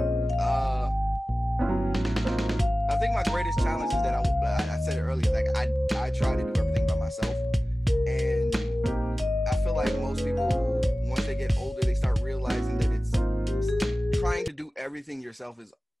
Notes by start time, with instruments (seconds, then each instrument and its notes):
Already playing: fingered electric bass A#1, grand piano C4 C#4 F4, vibraphone D#5
0.00 grand piano G#4
0.29 vibraphone F5
0.49 vibraphone G5
0.62 fingered electric bass G#1
1.17 muted fingered electric bass stroke
1.29 fingered electric bass A#1
1.59 fingered electric bass G1, grand piano B3 C#4 E4 F4
1.69 grand piano F#3
1.94 fingered electric bass A1, snare
2.05 snare
2.16 snare
2.24 grand piano A#3 C4 D#4 F4, snare
2.39 snare
2.49 snare
2.59 fingered electric bass G#1, vibraphone F5, kick, closed hi-hat
2.91 closed hi-hat
3.25 fingered electric bass G1, vibraphone A#5, snare, closed hi-hat
3.56 grand piano A#3 C4 D#4 F4, kick, closed hi-hat
3.80 vibraphone G#5, muted fingered electric bass stroke
3.90 fingered electric bass G#1, vibraphone F5, closed hi-hat
4.25 fingered electric bass C2, kick, closed hi-hat
4.47 vibraphone D#5
4.57 fingered electric bass D#2, snare, closed hi-hat
4.91 closed hi-hat
5.23 fingered electric bass C#2, vibraphone C5, kick, closed hi-hat
5.56 closed hi-hat
5.89 fingered electric bass C2, snare, closed hi-hat
6.20 grand piano G#3 C4 D#4 F4, kick, closed hi-hat
6.45 muted fingered electric bass stroke
6.55 fingered electric bass D#2, vibraphone C#5, kick, closed hi-hat
6.76 kick
6.88 kick, closed hi-hat
7.10 muted fingered electric bass stroke
7.22 fingered electric bass A#1, snare, closed hi-hat
7.54 kick, closed hi-hat
7.87 fingered electric bass C2, vibraphone A#4, kick, closed hi-hat
8.19 closed hi-hat
8.52 fingered electric bass A#1, snare, closed hi-hat
8.84 grand piano A#3 C4 D#4 G4, kick, closed hi-hat
9.18 fingered electric bass G#1, vibraphone D#5, closed hi-hat
9.52 fingered electric bass G1, kick, closed hi-hat
9.75 vibraphone C5
9.82 fingered electric bass F1, grand piano A3 C#4 D#4 G#4, vibraphone C#5
9.87 snare, closed hi-hat
10.17 vibraphone B4, closed hi-hat
10.37 vibraphone F5
10.48 fingered electric bass A#1, grand piano C4 C#4 F4 G#4, vibraphone C5, kick, closed hi-hat
10.83 vibraphone C#5, kick, closed hi-hat
11.16 fingered electric bass G1, snare, closed hi-hat
11.50 kick, open hi-hat
11.72 muted fingered electric bass stroke
11.82 fingered electric bass G#1, kick, closed hi-hat
12.04 kick
12.16 kick, closed hi-hat
12.47 fingered electric bass A1, grand piano B3 C#4 E4 F#4, snare, closed hi-hat
12.81 kick, closed hi-hat
13.13 fingered electric bass G#1, grand piano A#3 C4 D#4 F4, kick, closed hi-hat
13.47 vibraphone G4, closed hi-hat
13.68 vibraphone G#4
13.80 fingered electric bass A#1, snare, closed hi-hat
14.13 kick, closed hi-hat
14.35 vibraphone A#4, muted fingered electric bass stroke